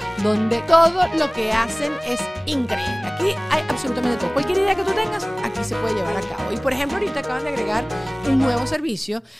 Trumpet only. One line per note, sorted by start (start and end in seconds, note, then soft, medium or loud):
0.01 0.21 A#4 medium
0.19 0.38 G#4 medium
0.36 0.54 F#4 medium
0.53 0.85 D#4 medium
1.10 1.20 D#5 loud
1.20 1.33 C#5 loud
1.32 1.41 D#5 medium
1.41 1.55 D#5 medium
1.53 1.66 C#5 medium
1.65 1.75 D#5 medium
1.76 1.88 D#5 medium
1.87 2.00 C#5 loud
1.99 2.09 D#5 medium
2.09 2.41 D#5 loud
2.70 3.04 G#5 loud
3.03 3.24 F#5 medium
3.22 3.39 D#5 medium
3.38 3.54 C#5 medium
3.55 3.70 G#4 medium
3.71 3.89 F#4 medium
3.87 4.06 D#4 medium
4.05 4.23 C#4 loud
4.22 4.54 D#4 medium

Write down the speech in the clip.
donde todo lo que hacen es increíble. Aquí hay absolutamente todo. Cualquier idea que tú tengas, aquí se puede llevar a cabo. Y por ejemplo, ahorita acaban de agregar un nuevo servicio